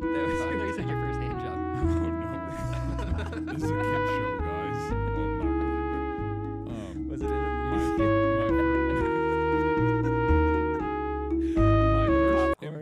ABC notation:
X:1
M:7/8
L:1/8
Q:1/4=117
K:C#dor
V:1 name="Flugelhorn"
B3 G2 F2 | E6 z | B3 G2 A2 | G4- G z2 |
G3 c2 B2 | A4 A3 | G2 z d2 c2 |]
V:2 name="Kalimba"
E B, C2 C B, D | E B, C2 C B, D | D B, C2 C B, D | E B, C2 C B, D |
G2 E E C E F | F2 D D C D F | G2 E E C E F |]
V:3 name="Upright bass" clef=bass
E,,3 B,,,2 E,,2 | E,,3 B,,,2 E,,2 | G,,,3 D,,2 G,,,2 | C,,3 G,,,2 C,,2 |
C,,3 G,,,2 C,,2 | D,,3 A,,,2 D,,2 | C,,3 G,,,2 C,,2 |]